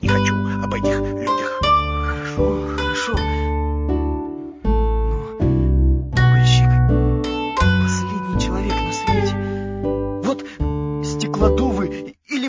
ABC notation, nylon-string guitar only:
X:1
M:4/4
L:1/8
Q:1/4=79
K:G
V:1 name="Nylon-string guitar"
G,2 [DGd]2 D,2 [DGB]2 | D,2 [DEF]2 A,2 [DEF]2 | B,,2 [A,B,D]2 F,2 [A,B,D]2 | G,2 [DGB]2 D,2 [DGB]2 |]